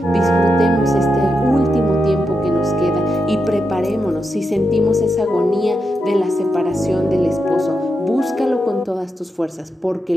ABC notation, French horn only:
X:1
M:3/4
L:1/16
Q:1/4=82
K:Ab
V:1 name="French horn"
C4 D2 z2 B,4 | C4 C2 D2 C2 E2 | [K:G#m] A4 G2 A G F4 | E4 F E D F E G A B |]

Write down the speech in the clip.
Disfrutemos este último tiempo que nos queda y preparémonos. Si sentimos esa agonía de la separación del esposo, búscalo con todas tus fuerzas, porque